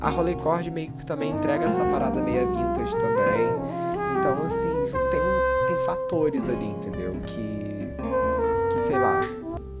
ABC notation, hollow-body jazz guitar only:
X:1
M:4/4
L:1/8
Q:"Swing" 1/4=75
K:Dblyd
V:1 name="Hollow-body jazz guitar"
[E,B,D_G]4 [A,,_G,B,C]4 | [D,F,CE]8 | [B,,F,A,D]4 [C,B,D]4 |]